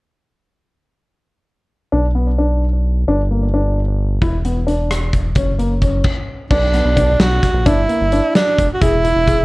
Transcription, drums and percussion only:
4.22 kick, closed hi-hat
4.45 closed hi-hat
4.68 closed hi-hat
4.91 cross-stick, closed hi-hat
5.13 kick, closed hi-hat
5.35 kick, closed hi-hat
5.59 closed hi-hat
5.82 kick, closed hi-hat
6.04 kick, crash
6.51 kick, crash
6.74 snare, closed hi-hat
6.97 kick, closed hi-hat
7.20 snare, closed hi-hat
7.43 kick, snare, closed hi-hat
7.66 kick, closed hi-hat
7.89 closed hi-hat
8.12 closed hi-hat
8.35 snare, closed hi-hat
8.58 kick, closed hi-hat
8.81 kick, closed hi-hat
9.04 closed hi-hat
9.27 kick, closed hi-hat

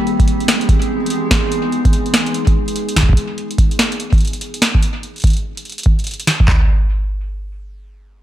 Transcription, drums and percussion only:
0.07 closed hi-hat
0.20 kick, closed hi-hat
0.28 closed hi-hat
0.40 closed hi-hat
0.48 snare
0.61 closed hi-hat
0.69 kick, closed hi-hat
0.82 closed hi-hat
1.06 closed hi-hat
1.10 closed hi-hat
1.31 kick, snare
1.52 closed hi-hat
1.72 closed hi-hat
1.85 kick, closed hi-hat
1.93 closed hi-hat
2.06 closed hi-hat
2.14 snare
2.26 closed hi-hat
2.34 closed hi-hat
2.47 kick, closed hi-hat
2.68 closed hi-hat
2.76 closed hi-hat
2.89 closed hi-hat
2.96 kick, snare
3.03 kick
3.09 kick
3.13 kick, closed hi-hat
3.38 closed hi-hat
3.51 closed hi-hat
3.58 kick, closed hi-hat
3.71 closed hi-hat
3.79 snare
3.92 closed hi-hat
4.00 closed hi-hat
4.13 kick, closed hi-hat
4.18 closed hi-hat
4.21 closed hi-hat
4.25 closed hi-hat
4.27 closed hi-hat
4.33 closed hi-hat
4.41 closed hi-hat
4.54 closed hi-hat
4.62 snare
4.75 kick
4.83 closed hi-hat
5.03 closed hi-hat
5.16 closed hi-hat
5.18 closed hi-hat
5.20 closed hi-hat
5.22 closed hi-hat
5.24 kick, closed hi-hat
5.27 closed hi-hat
5.30 closed hi-hat
5.33 closed hi-hat
5.37 closed hi-hat
5.57 closed hi-hat
5.65 closed hi-hat
5.70 closed hi-hat
5.72 closed hi-hat
5.78 closed hi-hat
5.83 kick, closed hi-hat
5.99 closed hi-hat
6.04 closed hi-hat
6.07 closed hi-hat
6.11 closed hi-hat
6.14 closed hi-hat
6.20 closed hi-hat
6.27 snare
6.40 kick
6.48 kick, clap, floor tom

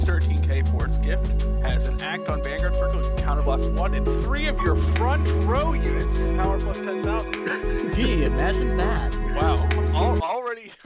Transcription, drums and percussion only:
0.06 cabasa
0.21 cabasa
0.36 cabasa
0.65 cabasa
0.80 kick, cabasa
1.25 kick, cabasa
1.39 cabasa
1.69 kick
1.84 cabasa
1.99 cabasa
2.28 kick
2.44 cabasa
2.58 cabasa
2.73 cabasa
3.03 cabasa
3.18 kick, cabasa
3.62 cabasa
3.77 cabasa
4.22 kick, cabasa
4.36 cabasa
4.66 kick
4.81 cabasa
4.96 finger snap, cabasa
5.11 cabasa
5.41 cabasa
5.55 kick, cabasa
6.00 kick, cabasa
6.15 cabasa
6.44 kick
6.59 cabasa
6.74 cabasa
7.04 kick
7.19 cabasa
7.33 finger snap, cabasa
7.49 cabasa
7.78 cabasa
7.93 kick, cabasa
8.38 cabasa
8.52 cabasa
8.97 kick, cabasa
9.12 cabasa
9.41 kick
9.56 cabasa
9.71 finger snap, cabasa
9.86 cabasa
10.16 cabasa

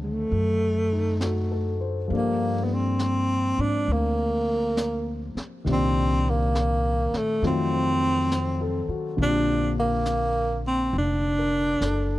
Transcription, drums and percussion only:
0.30 brush sweep
1.21 snare, hi-hat pedal
2.10 brush sweep
2.99 snare, hi-hat pedal
3.88 brush sweep
4.77 snare, hi-hat pedal
5.37 snare
5.67 brush sweep, snare
6.55 snare, hi-hat pedal
7.14 snare
7.44 brush sweep, snare
8.31 snare, hi-hat pedal
9.18 brush sweep
10.05 snare, hi-hat pedal
10.94 brush sweep
11.81 snare, hi-hat pedal

